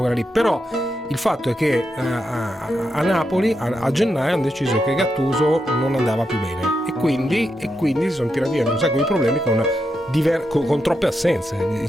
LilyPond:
<<
  \new Staff \with { instrumentName = "Resonator guitar played with a steel bar" } { \time 12/8 \key fis \mixolydian \tempo 4. = 61 r4 e''4. a'8 fis'4. e'4. | r4 <a' cis''>8 <a' cis''>8 <dis' b'>8 <dis' b'>8 <fis' a'>8 <fis' a'>8 dis'4 r4 | r4 e''16 cis''16 e''16 cis''16 e''16 cis''16 cis''2. r8 | }
  \new Staff \with { instrumentName = "Steel-string acoustic guitar" } { \time 12/8 \key fis \mixolydian << { ais8 e'8 ais4 e'8 e'8 e'8 e'8 ais2 | fis8 a'8 fis'4 a'8 a'8 fis'8 fis'8 fis'2 | ais'8 cis'16 e'16 ais4 e'8 ais'8 ais'8 e'8 ais4 e'8 ais'8 | } \\ { fis,4 r8 fis,4 r8 fis,4 r8 fis,8 gis,8 ais,8 | b,4 r8 b,4 r8 b,4 r8 b,8 a,8 gis,8 | fis,4 r8 fis,4 r8 fis,4 r8 fis,4 r8 | } >> }
>>